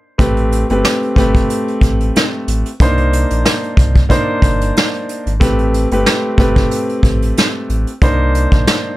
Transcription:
0.18 A1 A3 C4 G4 B4, kick, closed hi-hat
0.37 closed hi-hat
0.52 closed hi-hat
0.70 G1 A3 C4 G4 B4, closed hi-hat
0.85 snare, closed hi-hat
1.03 closed hi-hat
1.16 G1 A3 C4 G4 B4, kick, closed hi-hat
1.35 kick, closed hi-hat
1.50 closed hi-hat
1.68 closed hi-hat
1.81 A1, kick, closed hi-hat
2.00 closed hi-hat
2.16 snare, closed hi-hat
2.48 A1, closed hi-hat
2.66 closed hi-hat
2.80 C2 A#3 D4 D#4 C5, kick, closed hi-hat
2.97 closed hi-hat
3.13 closed hi-hat
3.30 A#1, closed hi-hat
3.45 snare, closed hi-hat
3.63 closed hi-hat
3.77 C2, kick, closed hi-hat
3.96 kick, closed hi-hat
4.09 A#3 D4 D#4 C5, kick, closed hi-hat
4.42 G1, kick, closed hi-hat
4.61 closed hi-hat
4.76 snare, closed hi-hat
4.94 closed hi-hat
5.09 closed hi-hat
5.26 G#1, closed hi-hat
5.40 A1 A3 C4 G4 B4, kick, closed hi-hat
5.59 closed hi-hat
5.74 closed hi-hat
5.91 G1 A3 C4 G4 B4, closed hi-hat
6.06 snare, closed hi-hat
6.38 G1 A3 C4 G4 B4, kick, closed hi-hat
6.56 kick, closed hi-hat
6.71 closed hi-hat
6.89 closed hi-hat
7.03 A1, kick, closed hi-hat
7.22 closed hi-hat
7.37 snare, closed hi-hat
7.69 A1, closed hi-hat
7.87 closed hi-hat
8.02 C2 A#3 D4 D#4 C5, kick, closed hi-hat
8.35 closed hi-hat
8.52 A#1, kick, closed hi-hat
8.67 snare, closed hi-hat

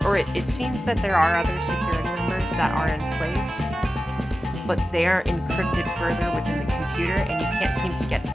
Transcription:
0.01 C2 C3, kick, snare, crash, shekere
0.13 snare, low agogo, shekere
0.26 C2 C4, shekere
0.37 snare, high conga
0.48 kick, snare, shekere
0.53 D4
0.62 C2, snare, low agogo, shekere
0.73 E3, high conga, low conga, shekere
0.85 G2, snare, high conga
0.96 F2, kick, snare, low agogo, shekere
1.09 F2 G4
1.21 A3 A4, snare, shekere
1.34 A#4
1.44 D2 C4 A4, kick, snare, low agogo, shekere
1.58 A#4
1.68 C2 F3 C5, snare, low conga, low agogo, shekere
1.81 C#5, high conga, shekere
1.92 A#1 A#2 D5, kick, snare, shekere
2.04 C5, snare, low agogo, shekere
2.16 A#1 A#3 A#4, shekere
2.28 A4, snare, high conga
2.39 D4 A#4, kick, snare, shekere
2.52 A#1 F4, snare, low agogo
2.63 F3 D4, high conga, low conga, shekere
2.76 D2 A#3, snare, high conga
2.88 F1 F2, muted clean electric guitar stroke, kick, snare, low agogo, shekere
3.00 C2 C4
3.12 A3 E4, snare, shekere
3.25 D4
3.34 C2 A2 C4, kick, snare, low agogo, shekere
3.49 E4
3.58 D2 A#2, muted clean electric guitar stroke, snare, low conga, low agogo, shekere
3.70 F#4, high conga, shekere
3.82 C2 C3 G4, kick, snare, shekere
3.96 snare, low agogo, shekere
4.06 C2 C4, shekere
4.18 snare, high conga
4.31 muted steel-string acoustic guitar stroke, kick, snare, shekere
4.42 C2, snare, low agogo, shekere
4.53 E3, low conga, shekere
4.65 G2, snare, high conga
4.78 F2, kick, snare, low agogo, shekere
4.90 F2
5.02 A3, shekere
5.26 D2 C4, kick, snare, low agogo, shekere
5.49 C2 F3 E5, snare, low conga, low agogo, shekere
5.63 C#5, high conga, shekere
5.73 A#1 A#2 D5, kick, snare, shekere
5.85 C5, snare, low agogo, shekere
5.96 A#1 A#3 A#4, shekere
6.09 G4, snare, high conga, shekere
6.21 D4 F4, kick, snare, shekere
6.33 A#1, muted clean electric guitar stroke, snare, low agogo
6.45 F3 D4, high conga, shekere
6.57 C2, high conga
6.68 F1 F2 C4, kick, snare, low agogo, shekere
6.82 C2 G4, shekere
6.93 A3 A4, snare, shekere
7.06 A#4
7.17 C2 C4, kick, snare, low conga, low agogo, shekere
7.29 F5, shekere
7.40 A#1 F3 F5, snare, low conga, low agogo, shekere
7.52 A5, high conga, shekere
7.64 C2 C3 G5, kick, snare, shekere
7.76 C5, snare, low agogo, shekere
7.89 C2 C4, shekere
8.01 snare, high conga
8.12 D3, kick, snare, shekere
8.24 C2, snare, low agogo, shekere

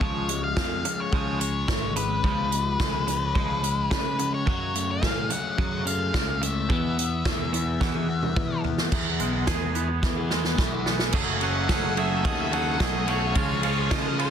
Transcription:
Already playing: C#5
0.01 C#2 C#3 F3 G#3, kick
0.29 C#3 F3 G#3, closed hi-hat
0.44 F5
0.56 F2 C#3 F3 G#4 F5, kick, snare
0.85 C#3 F3 C#4, closed hi-hat
1.00 C#5
1.12 C#2 C#3 F3 G#3 G#4, kick
1.40 C#3 F3 G#3 C#5, closed hi-hat
1.68 G#1 C#3 F3 C#4, kick, snare
1.96 C#3 F3 G#3 B4, closed hi-hat
2.24 C#2 C#3 F3 G#3, kick
2.51 C#3 F3 G#3, closed hi-hat
2.80 C#2 C#3 F3 G#4, kick, snare
3.07 C#3 F3 C#4, closed hi-hat
3.35 C#2 C#3 F3 G#3 G#4, kick
3.63 C#3 F3 G#3, closed hi-hat
3.91 C#3 F3 C#4 B4, kick, snare
4.19 C#3 F3 G#3, closed hi-hat
4.34 C#5
4.46 F#2 C#3 F#3, kick
4.74 F#2 C#3 A3, closed hi-hat
4.91 F5
5.02 F#2 A2 C#3 G#4, kick, snare
5.30 F#2 C#3 C#4 F#5, closed hi-hat
5.58 F#2 C#3 F#3 G#4, kick
5.85 F#2 C#3 A3 F5, closed hi-hat
6.13 C#2 F#2 C#3 C#4, kick, snare
6.42 F#2 C#3 A3 E5, closed hi-hat
6.69 E2 B2 E3 B3, kick
6.97 E2 B2 B3, closed hi-hat
7.25 E2 B2 G#4, kick, snare
7.53 E2 B2 E4, closed hi-hat
7.80 E2 B2 E3 G#4, kick, snare
7.95 high tom
8.09 B2 B3
8.23 mid tom
8.36 E2 B2 E3 E4, kick, mid tom
8.64 E2 B2 B3, floor tom
8.78 snare
8.91 E2 B3 E4 G#4, kick, crash
9.20 B1 G#3, closed hi-hat
9.33 E4 G#4
9.47 E2 B3 E4 G#4, kick, snare, closed hi-hat
9.75 B3 E4 G#4, closed hi-hat
9.89 muted overdriven electric guitar stroke
10.03 E2 E3, kick, snare
10.17 E4 G#4
10.30 G#3 B3 E4 G#4, snare
10.44 muted overdriven electric guitar stroke, snare
10.57 B1 E3 B3 E4 G#4, kick, snare
10.72 E4 G#4
10.86 B3 E4 G#4, snare
10.99 snare
11.12 F#1 F#2 C#3 F#3 A3 C#4 F#4 G#4 A4, kick, crash
11.41 F#2 C#3 F#3 A3 C#4 F#4 G#4 F#5, ride
11.68 F#1 F#2 C#3 F#3 A3 C#4 F#4 G#4 F#5, kick, snare, ride
11.96 F#2 C#3 F#3 A3 C#4 F#4 G#4 E5, ride
12.23 D#2 F#2 C#3 F#3 A3 C#4 F#4 G#4 D#5, kick, ride
12.40 E5
12.51 F#2 C#3 F#3 A3 C#4 F#4 G#4 F#5, ride
12.79 B1 F#2 C#3 F#3 A3 C#4 F#4 G#4 D#5, kick, snare, ride
13.07 F#2 C#3 F#3 A3 C#4 F#4 G#4 C#5, ride
13.35 C#2 C#3 F3 G#3 C#4 F4 G#4, kick, ride
13.63 C#3 F3 G#3 C#4 F4 G#4 C#5, ride
13.90 C#3 F3 G#3 C#4 F4 G#4 D#5, kick, snare, ride
14.18 C#3 F3 G#3 C#4 F4 G#4 C#5, ride

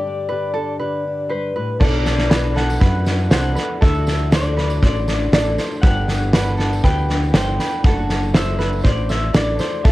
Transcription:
Already playing: G2 D3 G4 D5
0.07 D4
0.29 D3 G4 B4
0.54 D4 A4
0.79 D3 G4 B4
1.07 D4
1.29 G2 B4 C5
1.56 A2 B4
1.80 B1 A3 B3 D4 F#4 A4 D5, kick, snare, crash, tambourine
1.93 tambourine
2.06 D4 F#4 A4, snare, tambourine
2.18 snare, tambourine
2.29 B3 D4 F#4 B4, snare, tambourine
2.34 A4
2.45 tambourine
2.55 D4 F#4 A4 F#5, snare
2.70 tambourine
2.80 F#2 B4, kick, snare
2.95 tambourine
3.05 D4 F#4 A4, snare, tambourine
3.19 tambourine
3.30 C2 B3 D4 F#4 A4 C5 F#5, snare, tambourine
3.55 B4, snare, tambourine
3.81 D2 D3 F#3 A3 D4 F#4 A4 E5, kick, snare, tambourine
3.94 tambourine
4.07 F#4 A4, snare, tambourine
4.11 D4
4.19 tambourine
4.31 A3 D4 F#4 A4 C5, snare, tambourine
4.35 D5
4.45 tambourine
4.57 D4 F#4 A4 B4, snare
4.70 tambourine
4.82 A1 C5 D5, kick, snare, tambourine
4.96 tambourine
5.08 D4 F#4 A4, snare, tambourine
5.21 tambourine
5.32 A1 A3 D4 F#4 A4 D5, snare, tambourine
5.58 C5, snare, tambourine
5.71 tambourine
5.82 G1 G3 A3 B3 D4 G4 A4 F#5, kick, snare, tambourine
5.97 tambourine
6.08 D4 G4 A4, snare, tambourine
6.22 tambourine
6.33 B3 D4 G4 A4 B4, snare, tambourine
6.48 tambourine
6.57 D4 G4 A4, snare
6.73 tambourine
6.84 D2 B4 G5, kick, snare, tambourine
6.98 tambourine
7.08 D4 G4 A4, snare
7.23 tambourine
7.33 G1 B3 D4 G4 A4 C5 G5, snare, tambourine
7.60 B4, snare, tambourine
7.73 tambourine
7.84 F#1 F#3 A3 D4 F#4 A4 F#5, kick, snare, tambourine
7.98 tambourine
8.09 D4 F#4 A4, snare, tambourine
8.23 tambourine
8.34 A3 D4 C5 E5, snare, tambourine
8.38 F#4 A4
8.49 tambourine
8.59 F#4 A4 B4, snare, tambourine
8.63 D4
8.73 tambourine
8.83 A1 C5 D5, kick, snare, tambourine
8.97 tambourine
9.09 D4 F#4 A4 E5, snare, tambourine
9.22 tambourine
9.33 A1 A3 D4 F#4 D5, snare, tambourine
9.37 A4
9.59 C5, snare, tambourine
9.72 tambourine
9.84 B1 B3 D4 F#4 A4 F#5, kick, snare, tambourine
9.88 A4

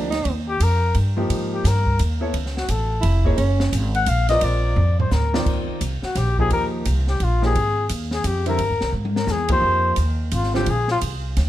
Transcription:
Already playing: D2
0.10 D#4, snare, ride
0.25 D#2, kick, ride
0.49 G4
0.60 F2 A#4, kick, hi-hat pedal, ride
0.94 G2, kick, ride
1.17 F3 A#3 D#4 G4
1.29 G#2, kick, ride
1.54 G4
1.64 G2 A#4, kick, snare, hi-hat pedal, ride
1.86 kick
1.99 D#2, hi-hat pedal, ride
2.20 B3 E4 A4 C#5
2.34 C#2, kick, ride
2.46 snare
2.57 F#4, snare
2.68 A1 A4, kick, hi-hat pedal, ride
3.01 F1 E4, kick, ride
3.25 A#3 D#4 G#4 C#5, kick
3.36 F#1 C#4, kick, ride
3.60 snare
3.72 G#1, kick, hi-hat pedal, ride
3.95 F#5, ride
4.06 A#1 F5, kick, hi-hat pedal, ride
4.29 C4 F4 A#4 D5 D#5, snare, ride
4.41 A#1 D5, kick, ride
4.76 F2, floor tom
5.00 C5, floor tom
5.11 D2 A#4, snare, hi-hat pedal
5.33 D#3 C4 F4 A#4 D5, snare
5.46 D#2, kick, crash
5.68 muted upright bass stroke
5.81 C2, kick, hi-hat pedal, ride
6.03 F#4, muted upright bass stroke, snare
6.15 A#1 G4, kick, snare, hi-hat pedal, ride
6.38 F3 A#3 D#4 G4 G#4, kick
6.50 D#2 A#4, kick, ride
6.85 C2, kick, hi-hat pedal, ride
7.07 G4, snare
7.20 A#1 F4, kick, ride
7.42 F3 A#3 D#4 G4 G#4, snare
7.55 G#1, kick, ride
7.89 D#2, kick, hi-hat pedal, ride
8.11 G#4, snare
8.24 F2 G4, kick, hi-hat pedal, ride
8.46 D3 G3 C4 E4 A#4, ride
8.58 G2, kick, ride
8.70 E2
8.81 C2, snare
8.92 G#2
9.05 high tom
9.16 A#4, snare
9.27 E2, snare, hi-hat pedal
9.31 G#4
9.48 F3 A#3 D#4 G4 C5, kick, ride
9.62 F2
9.96 D#2, kick, hi-hat pedal, ride
10.31 G#1 F4, kick, hi-hat pedal, ride
10.43 snare
10.54 D3 G3 C4 F4 G4, snare
10.66 A#1, kick, ride
10.70 G#4
10.88 F4, snare
11.01 C2, kick, hi-hat pedal, ride
11.37 D2, kick, snare, ride

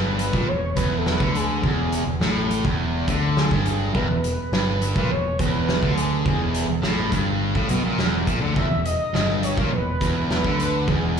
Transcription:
Already playing: G1 G2 B4
0.19 closed hi-hat
0.33 A#1 A#2, kick
0.47 E1 E2 C#5
0.76 E1 E2 B4, kick, closed hi-hat
0.98 A4
1.06 B4, snare
1.19 D2 D3, kick
1.35 G#4, closed hi-hat
1.63 E1 E2 G#4, kick
1.92 closed hi-hat
2.06 E1 E2
2.21 A1 A2, snare
2.51 closed hi-hat
2.65 E1 E2, kick
3.08 D2 D3, kick, closed hi-hat
3.37 G#4, snare
3.51 G1 G2, kick
3.65 G#4, closed hi-hat
3.94 E1 E2 B4, kick
4.09 E1 E2
4.24 closed hi-hat
4.52 G1 G2, snare
4.82 closed hi-hat
4.96 A#1 A#2, kick
5.10 E1 E2 C#5
5.38 E1 E2 B4, kick, closed hi-hat
5.66 B4, snare
5.82 D2 D3, kick
5.94 G#4, closed hi-hat
6.24 E1 E2 G#4, kick
6.54 closed hi-hat
6.68 E1 E2
6.82 A1 A2, snare
7.11 G1 G2, kick, closed hi-hat
7.54 A1 A2, kick
7.69 B1 B2, closed hi-hat
7.83 A#1 A#2
7.98 E1 E2, snare
8.27 A#1 A#2, kick, closed hi-hat
8.41 D2 D3
8.55 E1 E2 E5, kick
8.70 E1 E2
8.85 D#5, closed hi-hat
9.13 G1 G2, snare
9.43 C#5, closed hi-hat
9.57 A#1 A#2, kick
9.71 E1 E2 B4
10.01 E1 E2, kick, closed hi-hat
10.29 B4, snare
10.44 D2 D3, kick
10.60 closed hi-hat
10.87 E1 E2 G#4, kick

